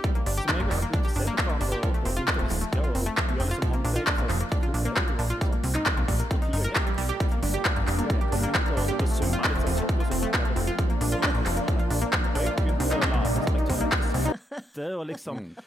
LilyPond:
<<
  \new Staff \with { instrumentName = "Synth pluck" } { \time 4/4 \key g \minor \tempo 4 = 134 g16 bes16 d'16 g'16 d'16 bes16 g16 bes16 d'16 g'16 d'16 bes16 g16 bes16 d'16 g'16 | f16 a16 c'16 f'16 c'16 a16 f16 a16 c'16 f'16 c'16 a16 f16 a16 c'16 f'16 | f16 bes16 d'16 f'16 d'16 bes16 f16 bes16 d'16 f'16 d'16 bes16 f16 bes16 d'16 f'16 | g16 bes16 c'16 ees'16 c'16 bes16 g16 bes16 c'16 ees'16 ees'16 bes'16 g'16 g16 g16 g'16 |
g16 bes16 d'16 g'16 d'16 bes16 g16 bes16 g16 g'16 d'16 bes16 g16 bes16 d'16 g'16 | f16 a16 c'16 f'16 c'16 a16 f16 a16 f16 f'16 c'16 a16 f16 a16 c'16 f'16 | f16 bes16 d'16 f'16 d'16 bes16 f16 bes16 f16 f'16 d'16 bes16 f16 bes16 d'16 f'16 | g16 bes16 c'16 ees'16 c'16 bes16 g16 bes16 g16 ees'16 c'16 bes16 g16 bes16 c'16 ees'16 | }
  \new Staff \with { instrumentName = "Analog synth pad" } { \time 4/4 \key g \minor << { r1 | r1 | r1 | r1 |
<g d'>1 | <f c'>1 | <f d'>1 | <c g ees'>1 | } \\ { r1 | r1 | r1 | r1 |
bes1 | a1 | bes1~ | bes1 | } >> }
  \new Staff \with { instrumentName = "Analog synth bass" } { \clef bass \time 4/4 \key g \minor r8 g,,16 r8 g,,16 f,,16 r8. g,,16 r8. g,,16 r16 | r8 f,,16 r8 f,,16 ees,,16 r8. f,,16 r8. f,,16 r16 | r8 bes,,16 r8 bes,,16 f,,16 r8. bes,,16 r8. bes,,16 r16 | r8 c,16 r8 c,16 bes,,16 r8. g,,16 r8. c,16 r16 |
r8 g,,16 r8 g,,16 f,,16 r8. g,,16 r8. g,,16 r16 | r8 f,,16 r8 f,,16 ees,,16 r8. f,,16 r8. f,,16 r16 | r8 bes,,16 r8 bes,,16 f,,16 r8. bes,,16 r8. bes,,16 r16 | r8 c,16 r8 c,16 bes,,16 r8. c,16 r8. c,16 r16 | }
  \new DrumStaff \with { instrumentName = "Drums" } \drummode { \time 4/4 <hh bd>16 hh16 hho16 hh16 <hc hh bd>16 hh16 <hc hho>16 hh16 <hh bd>16 hh16 hho16 hh16 <hc hh bd>16 hh16 hho16 hh16 | <hh bd>16 hh16 hho16 hh16 <hc hh bd>16 hh16 hho16 hh16 <hh bd>16 hh16 hho16 hh16 <hc hh bd>16 hh16 hho16 hh16 | <hh bd>16 hh16 hho16 hh16 <hc hh bd>16 hh16 <hc hho>16 hh16 <hh bd>16 hh16 hho16 hh16 <hc hh bd>16 hh16 hho16 hh16 | <hh bd>16 hh16 hho16 <hc hh>16 <hc hh bd>16 hh16 <hho bd>16 hh16 <hh bd>16 hh16 hho16 hh16 <hc hh bd>16 hh16 hho16 hh16 |
<hh bd>16 hh16 hho16 hh16 <hc hh bd>16 hh16 <hc hho>16 hh16 <hh bd>16 hh16 hho16 hh16 <hc hh bd>16 hh16 hho16 hh16 | <hh bd>16 hh16 hho16 hh16 <hc hh bd>16 hh16 hho16 hh16 <hh bd>16 hh16 hho16 hh16 <hc hh bd>16 hh16 hho16 hh16 | <hh bd>16 hh16 hho16 hh16 <hc hh bd>16 hh16 <hc hho>16 hh16 <hh bd>16 hh16 hho16 hh16 <hc hh bd>16 hh16 hho16 hh16 | <hh bd>16 hh16 hho16 <hc hh>16 <hc hh bd>16 hh16 hho16 hh16 <hh bd>16 hh16 <hho bd>16 hh16 <hc hh bd>16 hh16 hho16 hh16 | }
>>